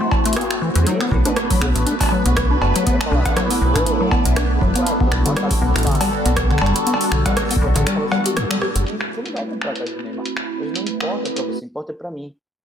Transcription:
Already playing: A3 C4 E4 F#4 C5
0.00 A3
0.12 kick, cowbell
0.25 A3, closed hi-hat
0.33 cross-stick, closed hi-hat
0.36 B3, closed hi-hat
0.41 closed hi-hat
0.51 finger snap
0.62 E3
0.75 E2 E3, closed hi-hat
0.86 F#3 A3 B3 D4 B4, closed hi-hat
1.01 B3, finger snap
1.12 B1, kick
1.25 D4, closed hi-hat
1.36 cross-stick, closed hi-hat
1.50 F#3, kick, open hi-hat
1.61 B1 B3, finger snap
1.76 A1, closed hi-hat
1.86 D4, closed hi-hat
2.00 kick, open hi-hat, cowbell
2.03 cowbell
2.06 cowbell
2.09 F#3, cowbell
2.26 B1 B3, closed hi-hat
2.37 finger snap, kick, cross-stick, closed hi-hat
2.51 D4
2.62 F#1, cowbell
2.76 F#3, closed hi-hat
2.86 B3 E4, kick, closed hi-hat
3.01 finger snap, cowbell
3.12 B1 D4
3.25 kick, closed hi-hat, cowbell
3.36 F#3, cross-stick, closed hi-hat
3.50 B3, open hi-hat
3.62 B1
3.75 A1 D4, finger snap, kick, closed hi-hat
3.86 closed hi-hat
4.00 F#3
4.11 B3, kick, cowbell
4.25 B1, closed hi-hat
4.36 D4, finger snap, cross-stick, closed hi-hat
4.61 F#1 F#3, kick
4.76 B3, closed hi-hat
4.87 G3 F#4 A4, closed hi-hat
5.00 B3, kick
5.12 B1, finger snap
5.26 D3, closed hi-hat
5.37 G3, cross-stick, closed hi-hat
5.51 kick, open hi-hat
5.62 B1 B3
5.76 A1, finger snap, closed hi-hat
5.78 closed hi-hat
5.83 D3, kick, closed hi-hat
5.87 closed hi-hat
5.91 closed hi-hat
5.95 closed hi-hat
6.01 G3, open hi-hat, cowbell
6.26 B1 B3, closed hi-hat
6.37 kick, cross-stick, closed hi-hat
6.51 D3, finger snap
6.58 F#1 G3, finger snap, cowbell
6.66 finger snap
6.76 closed hi-hat
6.87 B3, closed hi-hat
6.94 cowbell
7.01 open hi-hat
7.12 B1 D3, finger snap
7.26 G3, kick, closed hi-hat, cowbell
7.37 cross-stick, closed hi-hat
7.51 B3, open hi-hat
7.56 kick
7.62 B1
7.76 A1 D3, closed hi-hat
7.87 G3, finger snap, closed hi-hat
8.12 G3, cowbell
8.26 G4, closed hi-hat
8.37 G2, cross-stick, closed hi-hat
8.51 G3, finger snap
8.62 G4, cross-stick
8.76 F#1, closed hi-hat
8.86 A3 C4 E4 F#4 B4, closed hi-hat
9.01 finger snap
9.26 closed hi-hat
9.36 closed hi-hat
9.61 finger snap
9.76 closed hi-hat
9.87 closed hi-hat
10.26 closed hi-hat
10.37 finger snap, closed hi-hat
10.75 closed hi-hat
10.87 closed hi-hat
11.00 finger snap
11.25 closed hi-hat
11.36 closed hi-hat

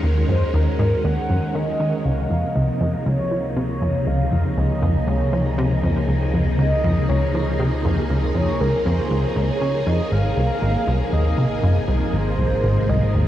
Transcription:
Already playing: D#2 D#3 G#3 A#3 C#4 F#4 A#4
0.03 D#2
0.29 F#2 C5
0.54 D#2 A#4
0.79 G#2
1.04 D#2 F#5
1.30 F#2
1.55 D#3 D#5
1.80 D#3
2.05 C#2 C3 F3 A#3 A#4 F5
2.30 F2
2.45 A#3 D#4
2.55 C#2 D#5
2.71 G#4
2.81 F2
3.06 C#2 C#5
3.31 F3
3.56 C3 C#5
3.82 F2
4.07 C#2 F5
4.32 F2
4.57 C#2 D#5
4.82 F2
5.07 C#2 C#5
5.33 F3
5.58 C3
5.83 F2
6.08 C#2
6.34 F2
6.59 C#2 D#5
6.84 F2
7.09 C#2 C#5
7.34 F3
7.59 C3
7.85 F2
8.10 C#2
8.35 F2 C#5
8.60 C#2 A#4
8.86 F2 C5
9.11 C#2
9.36 C#2 C#5
9.43 C5
9.50 C#5
9.61 C#3
9.87 F2 D#5
10.12 G#1 F5
10.37 C2
10.62 G#1
10.87 C2
11.13 D#2 D#5
11.38 C3
11.63 F#2
11.88 C2
12.13 G#1 C5
12.39 C2
12.64 G#1
12.89 C2 D#5
13.14 D#2

